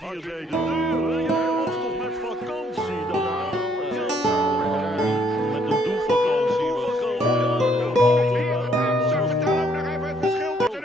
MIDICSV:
0, 0, Header, 1, 3, 480
1, 0, Start_track
1, 0, Key_signature, 1, "minor"
1, 0, Tempo, 747198
1, 345, Time_signature, 3, 2, 24, 8
1, 6855, End_track
2, 0, Start_track
2, 0, Title_t, "Steel-string acoustic guitar"
2, 0, Program_c, 0, 25
2, 339, Note_on_c, 0, 64, 84
2, 345, Note_on_c, 0, 40, 70
2, 592, Note_on_c, 0, 59, 44
2, 819, Note_off_c, 0, 40, 0
2, 821, Note_off_c, 0, 64, 0
2, 830, Note_on_c, 0, 64, 79
2, 1069, Note_off_c, 0, 64, 0
2, 1072, Note_on_c, 0, 66, 86
2, 1542, Note_off_c, 0, 59, 0
2, 1549, Note_on_c, 0, 59, 40
2, 1760, Note_off_c, 0, 59, 0
2, 1779, Note_off_c, 0, 66, 0
2, 1782, Note_on_c, 0, 69, 89
2, 1785, Note_on_c, 0, 42, 64
2, 2014, Note_off_c, 0, 69, 0
2, 2017, Note_on_c, 0, 67, 78
2, 2259, Note_off_c, 0, 42, 0
2, 2261, Note_off_c, 0, 67, 0
2, 2267, Note_on_c, 0, 66, 85
2, 2512, Note_on_c, 0, 59, 46
2, 2629, Note_off_c, 0, 59, 0
2, 2629, Note_on_c, 0, 62, 35
2, 2723, Note_off_c, 0, 66, 0
2, 2726, Note_on_c, 0, 69, 89
2, 2738, Note_on_c, 0, 42, 54
2, 2977, Note_off_c, 0, 42, 0
2, 2980, Note_on_c, 0, 43, 57
2, 3193, Note_off_c, 0, 69, 0
2, 3201, Note_on_c, 0, 69, 92
2, 3219, Note_off_c, 0, 43, 0
2, 3222, Note_off_c, 0, 62, 0
2, 3222, Note_on_c, 0, 45, 69
2, 3458, Note_on_c, 0, 59, 42
2, 3661, Note_off_c, 0, 69, 0
2, 3668, Note_on_c, 0, 69, 96
2, 3679, Note_off_c, 0, 45, 0
2, 3912, Note_off_c, 0, 69, 0
2, 3915, Note_on_c, 0, 71, 97
2, 4412, Note_off_c, 0, 59, 0
2, 4415, Note_on_c, 0, 59, 43
2, 4625, Note_off_c, 0, 71, 0
2, 4628, Note_on_c, 0, 74, 106
2, 4643, Note_on_c, 0, 47, 67
2, 4651, Note_on_c, 0, 64, 47
2, 4659, Note_off_c, 0, 59, 0
2, 4661, Note_on_c, 0, 66, 48
2, 4879, Note_off_c, 0, 74, 0
2, 4882, Note_on_c, 0, 72, 96
2, 5099, Note_off_c, 0, 47, 0
2, 5103, Note_off_c, 0, 64, 0
2, 5108, Note_off_c, 0, 66, 0
2, 5108, Note_off_c, 0, 72, 0
2, 5111, Note_on_c, 0, 71, 99
2, 5134, Note_on_c, 0, 47, 71
2, 5389, Note_on_c, 0, 63, 46
2, 5603, Note_off_c, 0, 71, 0
2, 5606, Note_on_c, 0, 75, 101
2, 5621, Note_on_c, 0, 48, 52
2, 5860, Note_off_c, 0, 48, 0
2, 5864, Note_on_c, 0, 51, 54
2, 6071, Note_off_c, 0, 47, 0
2, 6077, Note_off_c, 0, 63, 0
2, 6081, Note_on_c, 0, 67, 96
2, 6094, Note_off_c, 0, 75, 0
2, 6102, Note_off_c, 0, 51, 0
2, 6104, Note_on_c, 0, 40, 67
2, 6564, Note_off_c, 0, 67, 0
2, 6572, Note_on_c, 0, 67, 89
2, 6583, Note_off_c, 0, 40, 0
2, 6810, Note_on_c, 0, 71, 100
2, 6855, Note_off_c, 0, 67, 0
2, 6855, Note_off_c, 0, 71, 0
2, 6855, End_track
3, 0, Start_track
3, 0, Title_t, "Muted steel-string acoustic guitar strokes"
3, 827, Note_on_c, 9, 29, 68
3, 891, Note_off_c, 9, 29, 0
3, 1305, Note_on_c, 9, 29, 57
3, 1369, Note_off_c, 9, 29, 0
3, 2266, Note_on_c, 9, 29, 62
3, 2330, Note_off_c, 9, 29, 0
3, 3682, Note_on_c, 9, 29, 70
3, 3747, Note_off_c, 9, 29, 0
3, 4173, Note_on_c, 9, 29, 55
3, 4237, Note_off_c, 9, 29, 0
3, 6589, Note_on_c, 9, 29, 64
3, 6654, Note_off_c, 9, 29, 0
3, 6855, End_track
0, 0, End_of_file